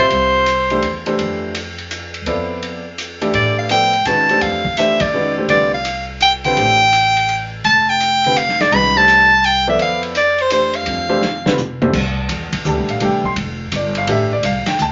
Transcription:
0.00 grand piano G3 C4 F4 C5 E5, soprano saxophone C5
0.10 upright bass C2, ride
0.46 hi-hat pedal, ride
0.70 grand piano E3 A3 D4 G4 C5, ride
0.82 upright bass E2, ride
1.06 grand piano E3 A3 D4 G4 C5, ride
1.19 upright bass F2, ride
1.55 hi-hat pedal, ride
1.78 ride
1.91 hi-hat pedal, ride
2.14 ride
2.26 upright bass F2, grand piano F3 B3 E4 A4 D5, ride
2.62 ride
2.98 hi-hat pedal, ride
3.21 grand piano E3 A3 D4 G4 D5, ride
3.33 upright bass A2, soprano saxophone D5, ride
3.59 soprano saxophone F5
3.69 grand piano F3 B3 E4 A4 D5, soprano saxophone G5, hi-hat pedal, ride
3.93 ride
4.05 upright bass C3, grand piano D#3 G#3 C#4 F#4 B4, soprano saxophone A5, hi-hat pedal, ride
4.29 grand piano E3 A3 D4 G4 C5, ride
4.41 upright bass F2, soprano saxophone F5, ride
4.65 kick
4.77 grand piano E3 A3 D4 G4 C5, soprano saxophone E5, hi-hat pedal, ride
5.00 soprano saxophone D5, kick, ride
5.13 grand piano D#3 G#3 C#4 F#4 B4
5.38 grand piano E3 A3 D4 G4 C5
5.49 upright bass C2, grand piano D3 G3 C4 F4 B4, soprano saxophone D5, ride
5.74 soprano saxophone F5
5.85 hi-hat pedal, ride
6.21 soprano saxophone G5, hi-hat pedal, ride
6.44 grand piano D3 G3 C4 F4 B4, soprano saxophone G5, ride
6.57 upright bass A1, grand piano E3 A3 D4 G4, ride
6.93 hi-hat pedal, ride
7.17 ride
7.29 ride
7.64 upright bass F1, soprano saxophone A5, ride
7.89 soprano saxophone G5
8.00 hi-hat pedal, ride
8.24 grand piano D3 G3 C4 F4 B4, ride
8.36 soprano saxophone F5, hi-hat pedal, ride
8.49 snare
8.60 soprano saxophone D5, snare, ride
8.72 upright bass C2, grand piano D#3 G#3 C#4 F#4 B4, soprano saxophone B5, ride
8.96 grand piano E3 A3 D4 G4 C5, soprano saxophone A5
9.08 hi-hat pedal, ride
9.44 soprano saxophone G5, ride
9.67 grand piano F3 B3 E4 A4 D5, soprano saxophone E5
9.79 upright bass F2, soprano saxophone F5, ride
10.03 ride
10.15 soprano saxophone D5, hi-hat pedal, ride
10.38 soprano saxophone C5, ride
10.50 grand piano E3 A3 D4 G4 C5, soprano saxophone C5, hi-hat pedal, ride
10.73 soprano saxophone F5, ride
10.86 upright bass F2, ride
11.09 grand piano E3 A3 D4 G4 C5
11.22 snare
11.45 grand piano D3 G3 C4 F4 B4, snare
11.58 hi-hat pedal, mid tom
11.82 grand piano F2 E3 A3 D4 G4 C5, mid tom
11.93 upright bass C2, kick, crash
12.29 upright bass E2, hi-hat pedal, ride
12.53 muted upright bass stroke, kick, ride
12.65 upright bass D2, grand piano E3 A3 D4 G4 A5, hi-hat pedal
12.77 upright bass C2
12.89 upright bass A1, grand piano F5, ride
13.00 upright bass C2, grand piano E3 A3 D4 G4, ride
13.05 grand piano G5
13.24 grand piano C6, kick
13.36 upright bass F1, ride
13.72 upright bass G1, hi-hat pedal, ride
13.76 grand piano D5
13.95 grand piano F5, ride
14.07 upright bass A1, grand piano E3 A3 D4 G4, ride
14.11 grand piano E5
14.33 grand piano D5
14.43 upright bass C2, grand piano F5, hi-hat pedal, ride
14.66 grand piano G5, muted upright bass stroke, snare, ride
14.78 upright bass D2, grand piano A5, hi-hat pedal

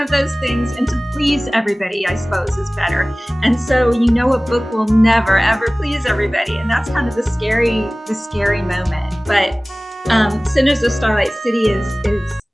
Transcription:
0.07 fingered electric bass D#2, melodica D#5, closed hi-hat, cabasa
0.33 closed hi-hat
0.47 fingered electric bass C#2, clean electric guitar A#3 C#4 F#4, upright piano D#4 F#4 C#5, closed hi-hat, cabasa
0.72 closed hi-hat, cabasa
0.87 fingered electric bass A#1, kick, cross-stick, closed hi-hat
1.12 upright piano F#4 C#5, closed hi-hat, cabasa
1.27 clean electric guitar A#3 C#4 F#4, upright piano D#4 F#4 C#5, closed hi-hat, cabasa
1.52 muted clean electric guitar stroke, closed hi-hat
1.68 closed hi-hat, cabasa
1.93 closed hi-hat
2.07 fingered electric bass F1, clean electric guitar G#3 D#4 F4, upright piano F4 G#4 D#5, closed hi-hat, cabasa
2.33 upright piano G#4 D#5, closed hi-hat, cabasa
2.47 fingered electric bass G#1, kick, cross-stick, closed hi-hat
2.52 melodica G#4
2.73 closed hi-hat, cabasa
2.87 fingered electric bass C#2, clean electric guitar G#3 D#4 F4, upright piano F4 G#4 D#5, open hi-hat, cabasa
3.13 upright piano G#4 D#5
3.27 fingered electric bass D#2, melodica F#4, closed hi-hat, cabasa
3.53 closed hi-hat
3.67 fingered electric bass C#2, clean electric guitar A#3 C#4 F#4, upright piano D#4 F#4 C#5, closed hi-hat, cabasa
3.92 closed hi-hat, cabasa
4.07 fingered electric bass D#2, melodica D#4, kick, cross-stick, closed hi-hat
4.32 upright piano F#4 C#5, closed hi-hat, cabasa
4.46 clean electric guitar A#3 C#4 F#4, upright piano D#4 F#4 C#5, closed hi-hat, cabasa
4.72 muted clean electric guitar stroke, closed hi-hat
4.87 fingered electric bass C#2, melodica F4, closed hi-hat, cabasa
5.13 closed hi-hat
5.26 fingered electric bass B1, clean electric guitar G#3 B3 F4, upright piano C#4 F4 B4, melodica G#4, closed hi-hat, cabasa
5.52 upright piano F4 B4, closed hi-hat, cabasa
5.66 fingered electric bass C#2, kick, cross-stick, closed hi-hat
5.92 muted clean electric guitar stroke, closed hi-hat, cabasa
6.06 fingered electric bass C#2, clean electric guitar G#3 B3 F4, upright piano C#4 F4 B4, melodica B4, open hi-hat, cabasa
6.45 fingered electric bass D#2, melodica A#4, closed hi-hat, cabasa
6.72 closed hi-hat
6.86 fingered electric bass C#2, clean electric guitar A#3 C#4 F#4, upright piano D#4 F#4 C#5, melodica D#4, closed hi-hat, cabasa
7.11 closed hi-hat, cabasa
7.26 fingered electric bass A#1, kick, cross-stick, closed hi-hat
7.51 upright piano F#4 C#5, closed hi-hat, cabasa
7.65 clean electric guitar A#3 C#4 F#4, upright piano D#4 F#4 C#5, closed hi-hat, cabasa
7.91 muted clean electric guitar stroke, closed hi-hat
8.06 closed hi-hat, cabasa
8.31 fingered electric bass F1, closed hi-hat
8.46 fingered electric bass G#1, clean electric guitar G#3 D#4 F4, upright piano F4 G#4 D#5, closed hi-hat, cabasa
8.71 upright piano G#4 D#5, closed hi-hat, cabasa
8.85 fingered electric bass B1, kick, snare, closed hi-hat
9.11 snare, closed hi-hat, cabasa
9.25 clean electric guitar G#3 D#4 F4, upright piano F4 G#4 D#5, mid tom, open hi-hat, cabasa
9.51 closed hi-hat, floor tom
9.65 melodica F#4, closed hi-hat, crash, cabasa
9.92 closed hi-hat
10.05 fingered electric bass D#2, clean electric guitar A#3 C#4 F#4, upright piano F#4 C#5 D#5, closed hi-hat, cabasa
10.30 closed hi-hat, cabasa
10.45 fingered electric bass C#2, melodica C#5, kick, cross-stick, closed hi-hat
10.70 upright piano C#5 D#5, closed hi-hat, cabasa
10.84 fingered electric bass C#2, clean electric guitar A#3 C#4 F#4, upright piano F#4 C#5 D#5, closed hi-hat, cabasa
11.10 muted clean electric guitar stroke
11.25 melodica D#5, closed hi-hat, cabasa
11.64 fingered electric bass B1, clean electric guitar G#3 B3 F4, upright piano F4 B4 C#5, closed hi-hat, cabasa
11.90 upright piano B4 C#5, closed hi-hat, cabasa
12.04 fingered electric bass G#1, melodica C#5, kick, cross-stick, closed hi-hat
12.30 cross-stick, closed hi-hat, cabasa

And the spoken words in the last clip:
of those things. And to please everybody, I suppose, is better. And so you know a book will never ever please everybody. And that's kind of the scary, the scary moment. But um Sinners of Starlight City is is